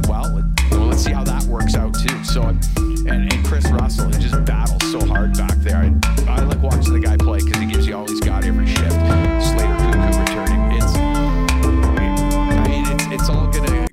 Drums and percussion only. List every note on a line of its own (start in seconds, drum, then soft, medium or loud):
0.04 kick loud
0.04 closed hi-hat medium
0.04 cabasa medium
0.23 closed hi-hat soft
0.23 cabasa soft
0.58 finger snap medium
0.58 closed hi-hat soft
0.58 cabasa medium
0.72 closed hi-hat medium
0.72 mid tom medium
0.72 high bongo medium
0.72 cabasa medium
0.92 low conga medium
0.92 cabasa soft
1.06 kick loud
1.26 closed hi-hat soft
1.26 high conga medium
1.26 cabasa medium
1.40 closed hi-hat medium
1.40 cabasa medium
1.60 mid tom medium
1.60 cabasa soft
1.74 kick loud
1.74 closed hi-hat soft
1.74 high bongo medium
1.94 closed hi-hat soft
1.94 cabasa medium
2.08 finger snap medium
2.08 closed hi-hat medium
2.08 cabasa medium
2.28 closed hi-hat medium
2.28 high conga soft
2.28 cabasa soft
2.42 mid tom medium
2.42 high bongo soft
2.62 closed hi-hat soft
2.62 cabasa medium
2.77 kick loud
2.77 closed hi-hat soft
2.77 cabasa medium
2.96 closed hi-hat soft
2.96 cabasa soft
3.31 finger snap medium
3.31 kick medium
3.31 closed hi-hat soft
3.31 mid tom medium
3.31 cabasa medium
3.45 closed hi-hat soft
3.45 high bongo medium
3.45 cabasa medium
3.65 high conga medium
3.65 low conga medium
3.65 cabasa soft
3.79 kick loud
3.98 closed hi-hat soft
3.98 high conga medium
3.98 cabasa medium
4.13 closed hi-hat soft
4.13 mid tom medium
4.13 cabasa medium
4.33 high conga medium
4.33 cabasa soft
4.47 closed hi-hat soft
4.47 high bongo soft
4.66 closed hi-hat soft
4.66 cabasa medium
4.81 finger snap medium
4.81 closed hi-hat medium
4.81 cabasa medium
5.01 closed hi-hat soft
5.01 mid tom medium
5.01 high bongo soft
5.01 cabasa soft
5.16 high conga soft
5.35 closed hi-hat soft
5.35 cabasa medium
5.49 kick loud
5.49 closed hi-hat medium
5.49 cabasa medium
5.69 closed hi-hat soft
5.69 cabasa soft
5.83 mid tom medium
6.03 finger snap medium
6.03 closed hi-hat soft
6.03 cabasa medium
6.17 closed hi-hat soft
6.17 high bongo medium
6.17 cabasa medium
6.37 low conga medium
6.37 cabasa soft
6.51 kick loud
6.51 closed hi-hat soft
6.71 closed hi-hat soft
6.71 mid tom medium
6.71 high conga medium
6.71 low conga medium
6.71 cabasa medium
6.85 closed hi-hat soft
6.85 cabasa medium
7.06 high bongo soft
7.06 cabasa soft
7.20 kick loud
7.20 closed hi-hat soft
7.20 high bongo soft
7.40 closed hi-hat soft
7.40 cabasa medium
7.54 finger snap medium
7.54 closed hi-hat medium
7.54 mid tom medium
7.54 cabasa medium
7.74 closed hi-hat soft
7.74 high conga soft
7.74 cabasa soft
7.88 high bongo soft
8.08 closed hi-hat soft
8.08 cabasa medium
8.22 kick loud
8.22 closed hi-hat soft
8.22 mid tom medium
8.22 cabasa medium
8.42 closed hi-hat soft
8.42 cabasa soft
8.76 finger snap medium
8.76 kick medium
8.76 closed hi-hat soft
8.76 cabasa medium
8.90 closed hi-hat soft
8.90 high bongo medium
8.90 cabasa soft
9.10 mid tom medium
9.10 high conga medium
9.10 low conga medium
9.10 cabasa soft
9.24 kick loud
9.44 closed hi-hat soft
9.44 high conga medium
9.44 cabasa medium
9.59 closed hi-hat medium
9.59 cabasa medium
9.79 high conga medium
9.79 cabasa soft
9.92 closed hi-hat soft
9.92 mid tom medium
9.92 high bongo soft
10.13 closed hi-hat soft
10.13 cabasa medium
10.27 finger snap medium
10.27 closed hi-hat medium
10.27 cabasa medium
10.46 closed hi-hat soft
10.46 high bongo soft
10.46 cabasa soft
10.61 high conga soft
10.81 closed hi-hat soft
10.81 mid tom medium
10.81 cabasa medium
10.95 kick loud
10.95 closed hi-hat soft
10.95 cabasa soft
11.15 closed hi-hat soft
11.15 cabasa soft
11.49 finger snap medium
11.49 closed hi-hat soft
11.49 cabasa medium
11.63 closed hi-hat soft
11.63 mid tom medium
11.63 high bongo medium
11.63 cabasa medium
11.83 low conga medium
11.83 cabasa soft
11.97 kick loud
12.17 closed hi-hat soft
12.17 high conga medium
12.17 cabasa medium
12.31 closed hi-hat medium
12.31 cabasa medium
12.51 mid tom medium
12.51 cabasa soft
12.65 kick medium
12.65 closed hi-hat soft
12.65 high bongo soft
12.85 closed hi-hat soft
12.85 cabasa medium
12.99 finger snap medium
12.99 closed hi-hat medium
12.99 cabasa medium
13.19 closed hi-hat soft
13.19 high conga soft
13.19 cabasa soft
13.33 mid tom medium
13.33 high bongo soft
13.53 closed hi-hat soft
13.53 cabasa medium
13.67 kick loud
13.67 closed hi-hat medium
13.67 cabasa soft